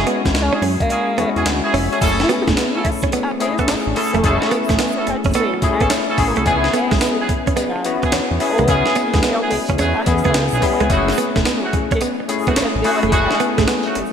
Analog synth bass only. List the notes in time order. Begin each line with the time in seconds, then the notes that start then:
0.25 A1
0.34 C#2
0.62 F#2
1.18 E2
1.36 E2
1.46 D2
1.74 F1
2.01 F#1
2.48 E1
3.69 A1
3.87 A1
4.14 F1
4.24 F#1
4.69 A1
5.07 F#1
5.25 F#1
5.62 A1
5.81 A1
6.18 A1
6.37 C2
6.46 C#2
6.92 B1
8.13 E2
8.31 E2
8.59 C2
8.68 C#2
9.14 E2
9.52 C#2
9.69 C#2
9.78 E2
10.07 E2
10.25 C#2
10.34 C#2
10.53 B1
10.81 C#2
10.90 F#1
11.36 E1
12.57 A1
12.75 A1
13.03 F1
13.12 F#1
13.58 A1
13.96 F#1